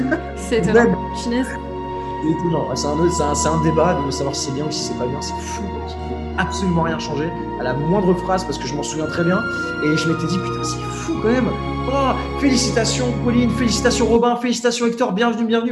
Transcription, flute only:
Already playing: F5
0.65 A#5
1.68 A#5
2.71 B5
4.80 A#5
5.84 F#5
6.34 B5
6.84 A#5
9.00 F6
10.09 D#6
11.12 C#6
13.22 C#6

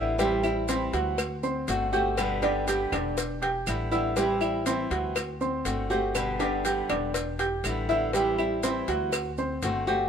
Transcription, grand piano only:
Already playing: E4 E5 E6
0.19 G3 G4 G5
0.69 C4 C5 C6
0.93 F#4 F#5
1.43 C4 C5 C6
1.92 G4 G5 G6
2.42 D4 D5 D6
2.68 G4 G5 G6
2.92 D4 D5 D6
3.42 G4 G5 G6
3.92 E4 E5 E6
4.16 G3 G4 G5
4.66 C4 C5 C6
4.91 F#4 F#5
5.41 C4 C5 C6
5.90 G4 G5 G6
6.39 D4 D5 D6
6.65 G4 G5 G6
6.90 D4 D5 D6
7.39 G4 G5 G6
7.89 E4 E5 E6
8.14 G3 G4 G5
8.63 C4 C5 C6
8.89 F#4 F#5
9.38 C4 C5 C6
9.87 G4 G5 G6

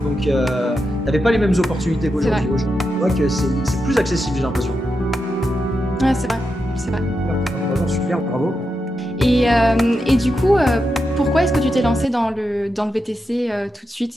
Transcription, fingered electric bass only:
Already playing: B1
0.18 B1
0.76 B1
1.05 B1
1.34 B1
1.64 B1
1.93 B1
2.22 B1
2.51 B1
3.09 B1
3.38 B1
3.67 B1
3.97 B1
4.26 B1
4.55 B1
4.84 B1
5.43 B1
5.71 B1
6.00 B1
6.29 B1
6.59 B1
6.88 F#1
7.17 F#1
7.76 F#1
9.21 B1
9.50 B1
10.09 B1
10.38 B1
10.67 C#2
10.96 D2
11.25 D2
11.83 D2

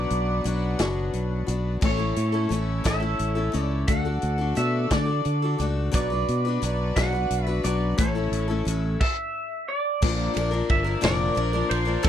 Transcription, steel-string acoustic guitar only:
Already playing: B2 F#3 B3 D4 F#4
0.44 F#3 B3 D4 F#4
0.79 B2 F#3 B3 D4 F#4
1.47 B3 D4 F#4
1.81 A2 E3 A3 C#4 E4 A4
1.97 A3 C#4 E4 A4
2.32 A3 C#4 E4 A4
2.49 A3 C#4 E4 A4
2.84 A2 E3 A3 C#4 E4 A4
3.00 A3 C#4 E4 A4
3.35 A3 C#4 E4 A4
3.52 A3 C#4 E4 A4
3.88 D3 A3 D4 F#4 A4
4.05 D4 F#4 A4
4.38 D4 F#4 A4
4.55 A3 D4 F#4 A4
4.91 D3 A3 D4 F#4 A4
5.06 D4 F#4 A4
5.42 D4 F#4 A4
5.58 A3 D4 F#4 A4
5.92 B2 F#3 D4 F#4 B4
6.10 D4 F#4 B4
6.45 D4 F#4 B4
6.62 F#3 D4 F#4 B4
6.96 B2 F#3 D4 F#4 B4
7.12 D4 F#4 B4
7.47 D4 F#4 B4
7.64 F#3 D4 F#4 B4
7.98 A2 E3 A3 C#4 E4 A4
8.15 A3 C#4 E4 A4
8.48 A3 C#4 E4 A4
8.65 A3 C#4 E4 A4
10.02 A#2 D3 F3 A#3 D4 A#4
10.34 F3 A#3 D4 A#4
10.51 F3 A#3 D4 A#4
10.84 F3 A#3 D4 A#4
11.01 A#2 D3 F3 A#3 D4 A#4
11.35 F3 A#3 D4 A#4
11.53 F3 A#3 D4 A#4
11.85 F3 A#3 D4 A#4
12.03 A#2 D3 F3 A#3 D4 A#4

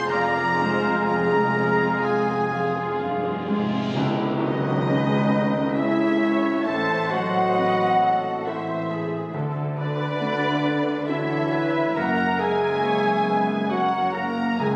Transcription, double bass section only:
0.11 F1
1.07 F1
2.04 F1
2.99 F1
3.94 C#2
6.67 A1
9.34 D2
11.97 F#1
14.60 C#2

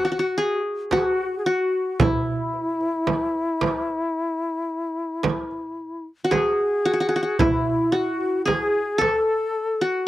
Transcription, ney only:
Already playing: F#4
0.91 F#4
0.99 G#4
1.05 F#4
1.39 G#4
1.45 F#4
2.00 E4
6.30 G#4
7.39 E4
7.92 F#4 G#4
8.45 G#4
9.00 A4
9.82 F#4

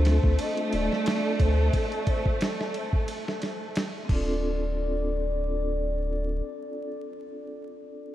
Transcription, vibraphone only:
Already playing: C4 D4 F4 A4
0.02 A3 C4
0.07 F4 A4
4.05 C4 D4
4.12 F4 A4

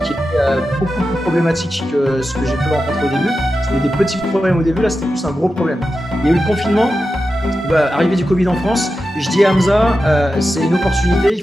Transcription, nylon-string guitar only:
0.46 E3 G3 B3 E4
0.98 F#3 B3 D4 F#4
1.24 F#3 B3 D4 F#4
1.79 F#3 B3 D4 F#4
2.35 F#3 B3 D4 F#4
2.89 G3 B3 E4 G4
3.15 G3 B3 E4 G4
3.69 G3 B3 E4 G4
4.22 G3 B3 E4 G4
4.76 F#3 B3 D4 F#4
5.02 F#3 B3 D4 F#4
5.56 F#3 B3 D4 F#4
6.11 F#3 B3 D4 F#4
6.64 G3 B3 E4 G4
6.89 G3 B3 E4 G4
7.42 G3 B3 E4 G4
7.96 G3 B3 E4 G4
8.50 F#3 B3 D4 F#4
8.74 F#3 B3 D4 F#4
9.27 F#3 B3 D4 F#4
9.81 F#3 B3 D4 F#4
10.34 G3 B3 E4 G4
10.59 G3 B3 E4 G4
11.11 G3 B3 E4 G4

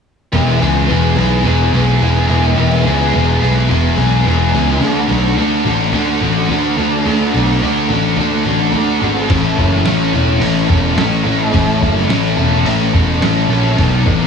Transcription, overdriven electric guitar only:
0.32 E3 G#3 B3 E4 G#4
0.60 B3 E4 G#4
0.88 G#3 B3 E4 G#4
1.17 B3 E4 G#4
1.44 E3 G#3 B3 E4 G#4
1.72 B3 E4 G#4
2.00 G#3 B3 E4 G#4
2.28 B3 E4 G#4
2.55 E3 G#3 B3 E4 G#4
2.84 B3 E4 G#4
3.12 G#3 B3 E4 G#4
3.41 B3 E4 G#4
3.68 E3 G#3 B3 E4 G#4
3.96 B3 E4 G#4
4.24 G#3 B3 E4 G#4
4.52 B3 E4 G#4
4.80 D3 A3 D4 F#4 A4
5.09 D4 F#4 A4
5.36 A3 D4 F#4 A4
5.65 D4 F#4 A4
5.93 D3 A3 D4 F#4 A4
6.21 D4 F#4 A4
6.50 A3 D4 F#4 A4
6.77 D4 F#4 A4
7.06 D3 A3 D4 F#4 A4
7.34 D4 F#4 A4
7.61 A3 D4 F#4 A4
7.89 D4 F#4 A4
8.16 D3 A3 D4 F#4 A4
8.45 D4 F#4 A4
8.73 A3 D4 F#4 A4
9.00 D4 F#4 A4
9.27 A2 E3 A3 C#4 E4 A4
9.57 A3 C#4 E4 A4
9.84 A3 C#4 E4 A4
10.13 A3 C#4 E4 A4
10.40 A2 E3 A3 C#4 E4 A4
10.67 A3 C#4 E4 A4
10.95 A3 C#4 E4 A4
11.23 A3 C#4 E4 A4
11.52 A2 E3 A3 C#4 E4 A4
11.81 A3 C#4 E4 A4
12.09 A3 C#4 E4 A4
12.37 A3 C#4 E4 A4
12.65 A2 E3 A3 C#4 E4 A4
12.93 A3 C#4 E4 A4
13.22 A3 C#4 E4 A4
13.50 A3 C#4 E4 A4
13.77 B2 D#3 F#3 B3 D#4
13.81 A4
14.06 F#3 B3 D#4 A4

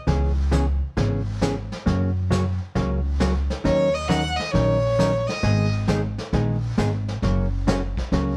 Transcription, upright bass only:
0.07 C#2
0.97 G#1
1.87 F#2
2.76 C#2
3.65 D#2
4.54 A#1
5.43 G#1
6.33 A#1
6.78 G#1
7.22 F#1
8.12 C#2

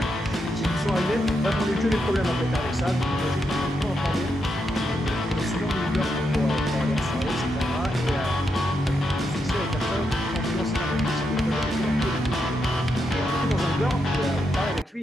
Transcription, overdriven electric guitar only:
0.02 A2 E3 A3
0.17 A2 E3
0.34 A2 E3
0.48 A2 E3
0.64 D3 A3 D4
0.79 D3 A3
0.97 D3 A3 D4
1.12 D3 A3
1.28 D3 A3
1.44 D3 A3 D4
1.61 D3 A3
1.76 D3 A3
1.92 E2 B2 E3
2.08 E2 B2
2.24 E2 B2 E3
2.40 E2 B2
2.54 E2 B2 E3
2.70 E2 B2
2.86 E2 B2
3.01 F#2 C#3 F#3
3.16 F#2 C#3 F#3
3.34 F#2 C#3
3.49 F#2 C#3 F#3
3.66 F#2 C#3
3.81 F#2 C#3
3.97 F#2 C#3 F#3
4.12 F#2 C#3
4.28 F#2 C#3
4.43 A2 E3 A3
4.59 A2 E3
4.76 A2 E3 A3
4.91 A2 E3
5.06 A2 E3 A3
5.23 A2 E3
5.38 A2 E3
5.54 A2 E3
5.69 D3 A3 D4
5.86 D3 A3
6.01 D3 A3 D4
6.17 D3 A3
6.34 D3 A3
6.50 D3 A3 D4
6.64 D3 A3
6.81 D3 A3
6.97 E2 B2 E3
7.13 E2 B2
7.27 E2 B2 E3
7.43 E2 B2
7.60 E2 B2 E3
7.76 E2 B2
7.92 E2 B2
8.07 F#2 C#3 F#3
8.24 F#2 C#3 F#3
8.39 F#2 C#3
8.54 F#2 C#3 F#3
8.71 F#2 C#3
8.87 F#2 C#3
9.01 F#2 C#3 F#3
9.19 F#2 C#3
9.34 F#2 C#3
9.49 A2 E3 A3
9.65 A2 E3
9.81 A2 E3 A3
9.97 A2 E3
10.11 A2 E3 A3
10.28 A2 E3
10.44 A2 E3
10.58 A2 E3
10.75 D3 A3 D4
10.90 D3 A3
11.05 D3 A3 D4
11.21 D3 A3
11.37 D3 A3
11.52 D3 A3 D4
11.68 D3 A3
11.83 D3 A3
12.00 E2 B2 E3
12.16 E2 B2
12.32 E2 B2 E3
12.47 E2 B2
12.63 E2 B2 E3
12.80 E2 B2
12.95 E2 B2
13.11 F#2 C#3 F#3
13.26 F#2 C#3 F#3
13.43 F#2 C#3
13.58 F#2 C#3 F#3
13.74 F#2 C#3
13.91 F#2 C#3
14.05 F#2 C#3 F#3
14.23 F#2 C#3
14.38 F#2 C#3
14.55 A2 E3 A3
14.70 A2 E3

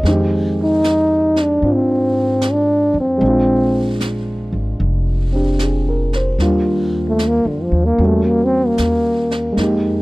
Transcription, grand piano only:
Already playing: D#5
0.05 D#3 G#3 C4
0.09 G4
1.63 C4 D4 F4
3.18 G#3 C4
3.25 D4 F4
5.32 C4 D4 G4
5.63 G#4
5.89 A#4
6.16 C5
6.40 G3 A#3 D4 F4
7.99 G3 A#3 C#4 F#4
9.52 G#3 A#3
9.59 D#4 G4

